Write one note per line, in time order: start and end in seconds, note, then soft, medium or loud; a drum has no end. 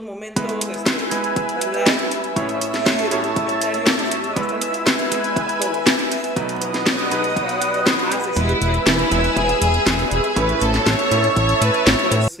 0.36 1.08 G#3 medium
0.36 1.08 B3 medium
0.36 1.08 E4 medium
0.36 1.08 B4 medium
0.36 2.34 B4 medium
0.36 6.32 E5 medium
0.36 2.34 G#5 medium
0.36 6.32 E6 medium
0.36 kick loud
0.36 closed hi-hat medium
0.49 closed hi-hat soft
0.61 closed hi-hat medium
0.74 closed hi-hat soft
0.86 kick medium
0.86 snare loud
0.86 closed hi-hat medium
0.99 closed hi-hat soft
1.11 2.33 G#3 medium
1.11 2.33 B3 medium
1.11 2.33 E4 medium
1.11 2.33 B4 medium
1.11 closed hi-hat medium
1.24 closed hi-hat soft
1.36 kick loud
1.36 closed hi-hat medium
1.49 closed hi-hat soft
1.61 closed hi-hat medium
1.74 closed hi-hat soft
1.86 kick loud
1.86 snare loud
1.86 closed hi-hat medium
1.99 closed hi-hat soft
2.11 closed hi-hat medium
2.24 closed hi-hat soft
2.36 3.08 A2 medium
2.36 3.08 A3 medium
2.36 3.08 C#4 medium
2.36 3.08 E4 medium
2.36 3.08 C#5 medium
2.36 4.35 C#5 medium
2.36 4.35 A5 medium
2.36 kick loud
2.36 closed hi-hat medium
2.49 closed hi-hat soft
2.61 closed hi-hat medium
2.74 snare soft
2.74 closed hi-hat soft
2.86 kick medium
2.86 snare loud
2.86 closed hi-hat medium
2.99 closed hi-hat soft
3.11 4.33 A2 medium
3.11 4.33 A3 medium
3.11 4.33 C#4 medium
3.11 4.33 E4 medium
3.11 4.33 C#5 medium
3.11 closed hi-hat medium
3.24 closed hi-hat soft
3.36 kick loud
3.36 closed hi-hat medium
3.49 closed hi-hat soft
3.62 closed hi-hat medium
3.74 closed hi-hat soft
3.86 kick loud
3.86 snare loud
3.86 closed hi-hat medium
3.99 closed hi-hat soft
4.11 closed hi-hat medium
4.24 closed hi-hat soft
4.36 5.09 G#3 medium
4.36 5.09 B3 medium
4.36 5.09 E4 medium
4.36 6.34 B4 medium
4.36 5.09 B4 medium
4.36 6.34 G#5 medium
4.36 kick loud
4.36 closed hi-hat medium
4.49 closed hi-hat soft
4.61 closed hi-hat medium
4.74 closed hi-hat soft
4.86 kick loud
4.86 snare loud
4.86 closed hi-hat medium
4.99 closed hi-hat soft
5.12 6.34 G#3 medium
5.12 6.34 B3 medium
5.12 6.34 E4 medium
5.12 6.34 B4 medium
5.12 closed hi-hat medium
5.24 closed hi-hat soft
5.36 kick loud
5.36 closed hi-hat medium
5.49 closed hi-hat soft
5.62 closed hi-hat medium
5.74 closed hi-hat soft
5.86 kick loud
5.86 snare loud
5.86 closed hi-hat medium
5.99 closed hi-hat soft
6.12 closed hi-hat medium
6.24 closed hi-hat soft
6.36 7.08 B2 medium
6.36 7.09 F#3 medium
6.36 7.08 B3 medium
6.36 7.08 D#4 medium
6.36 10.32 B4 medium
6.36 7.08 B4 medium
6.36 8.34 D#5 medium
6.36 8.34 F#5 medium
6.36 8.34 D#6 medium
6.36 kick loud
6.36 closed hi-hat medium
6.49 closed hi-hat soft
6.62 closed hi-hat medium
6.74 snare soft
6.74 closed hi-hat soft
6.86 kick loud
6.86 snare loud
6.86 closed hi-hat medium
6.99 closed hi-hat soft
7.11 8.33 B2 medium
7.11 8.34 F#3 medium
7.11 8.33 B3 medium
7.11 8.33 D#4 medium
7.11 8.33 B4 medium
7.11 closed hi-hat medium
7.24 closed hi-hat soft
7.36 kick loud
7.36 closed hi-hat medium
7.49 closed hi-hat soft
7.62 closed hi-hat medium
7.74 closed hi-hat soft
7.86 kick loud
7.86 snare loud
7.86 closed hi-hat medium
7.99 closed hi-hat soft
8.12 closed hi-hat medium
8.24 closed hi-hat soft
8.36 8.54 E1 medium
8.36 9.09 G#3 medium
8.36 9.09 B3 medium
8.36 8.83 E4 medium
8.36 9.09 E4 medium
8.36 9.09 B4 medium
8.36 12.28 E5 medium
8.36 10.35 G#5 medium
8.36 10.35 E6 medium
8.36 kick loud
8.36 closed hi-hat medium
8.49 closed hi-hat soft
8.61 8.79 E1 medium
8.61 closed hi-hat medium
8.74 closed hi-hat soft
8.86 9.04 E1 medium
8.86 9.33 E4 medium
8.86 kick medium
8.86 snare loud
8.86 closed hi-hat medium
8.99 closed hi-hat soft
9.11 9.29 E1 medium
9.11 10.34 G#3 medium
9.11 10.34 B3 medium
9.11 10.34 E4 medium
9.11 10.34 B4 medium
9.11 closed hi-hat medium
9.24 closed hi-hat soft
9.36 9.54 E1 medium
9.36 9.60 G#4 medium
9.36 kick loud
9.36 closed hi-hat medium
9.49 closed hi-hat soft
9.61 9.79 E1 loud
9.61 10.08 G#4 loud
9.61 closed hi-hat medium
9.74 closed hi-hat soft
9.86 10.04 E1 loud
9.86 kick loud
9.86 snare loud
9.86 closed hi-hat medium
9.99 closed hi-hat soft
10.11 10.20 E1 medium
10.11 10.35 G#4 medium
10.11 closed hi-hat medium
10.24 closed hi-hat soft
10.36 10.54 A1 medium
10.36 11.09 A2 medium
10.36 11.09 A3 medium
10.36 11.09 C#4 medium
10.36 11.08 E4 medium
10.36 10.62 B4 medium
10.36 12.28 C#5 medium
10.36 11.09 C#5 medium
10.36 12.28 A5 medium
10.36 12.28 E6 medium
10.36 kick loud
10.36 closed hi-hat medium
10.49 closed hi-hat soft
10.61 10.79 A1 medium
10.61 10.87 A4 medium
10.61 closed hi-hat medium
10.74 snare soft
10.74 closed hi-hat soft
10.86 10.95 A1 medium
10.86 11.35 C#5 loud
10.86 kick medium
10.86 snare loud
10.86 closed hi-hat medium
10.99 closed hi-hat soft
11.11 11.29 A2 medium
11.11 12.28 A2 medium
11.11 12.28 A3 medium
11.11 12.28 C#4 medium
11.11 12.28 E4 medium
11.11 12.28 C#5 medium
11.11 closed hi-hat medium
11.24 closed hi-hat soft
11.36 11.54 A1 medium
11.36 11.60 C#5 loud
11.36 kick loud
11.36 closed hi-hat medium
11.49 closed hi-hat soft
11.61 11.70 A2 medium
11.61 11.87 B4 medium
11.61 closed hi-hat medium
11.74 closed hi-hat soft
11.86 11.95 A1 medium
11.86 12.24 C#5 loud
11.86 kick loud
11.86 snare loud
11.86 closed hi-hat medium
11.99 closed hi-hat soft
12.11 12.28 A2 medium
12.11 closed hi-hat medium
12.24 closed hi-hat soft